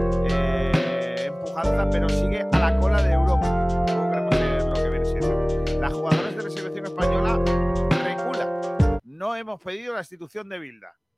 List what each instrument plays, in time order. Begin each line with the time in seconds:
Already playing: sub bass F1, synth keys F3 F4 G4 C5 C#5, vibraphone A#4
0.12 shaker
0.28 synth keys F3 F4 G4 C#5, closed hi-hat, shaker
0.32 synth keys E5
0.57 sub bass F1
0.73 vibraphone C#5, snare, shaker
1.01 shaker
1.17 closed hi-hat, shaker
1.20 shaker
1.46 shaker
1.63 sub bass G1, synth keys G3 D4 A4 A#4 E5, vibraphone D5, shaker
1.73 synth keys F5
1.91 shaker
2.09 closed hi-hat, shaker
2.51 sub bass C2, synth keys C3 G3 D4 A4 A#4, vibraphone E5, snare, shaker
2.55 synth keys E5
2.82 shaker
2.98 closed hi-hat, shaker
3.12 vibraphone G5
3.27 shaker
3.41 sub bass F1, synth keys F3 F4 G4 A4, vibraphone F5, shaker
3.44 synth keys F5, shaker
3.69 shaker
3.85 synth keys F3 F4 G4 A4 E5, closed hi-hat, shaker
4.14 vibraphone D#5
4.31 sub bass E1, synth keys E3 E4 F#4 G#4, snare, shaker
4.34 synth keys D#5, shaker
4.59 shaker
4.75 vibraphone A#4, closed hi-hat, shaker
4.79 shaker
5.04 shaker
5.20 sub bass D#1, synth keys D#3 D#4 F4 F#4, shaker
5.24 synth keys D5, shaker
5.30 synth keys G4
5.49 shaker
5.67 closed hi-hat, shaker
5.68 shaker
5.94 shaker
6.10 snare, shaker
6.40 shaker
6.57 closed hi-hat, shaker
6.85 shaker
7.00 sub bass F1, synth keys F3 F4 G4 C5 C#5, shaker
7.28 shaker
7.45 synth keys F3 F4 G4 C5 C#5 A#5, closed hi-hat, shaker
7.73 sub bass F1, shaker
7.91 synth keys G5, snare, shaker
8.18 synth keys G4 C#5 F5, shaker
8.34 synth keys F5, closed hi-hat, shaker
8.37 synth keys C5, shaker
8.63 synth keys G4 C#5, shaker
8.79 sub bass G1, synth keys G3 D4 A4, kick, shaker
8.82 synth keys A#4 F5, shaker